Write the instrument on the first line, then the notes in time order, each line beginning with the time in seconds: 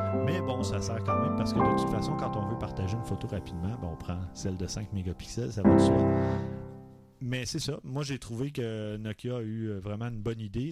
grand piano
Already playing: G2 E5 C6 E6
0.12 G3 C4
0.60 G2
1.08 A3 B3 D5 D6
1.56 C2 E3 G3 C4 C6
1.60 C5 G5
5.64 C2 G2 E3 G3 C4 E4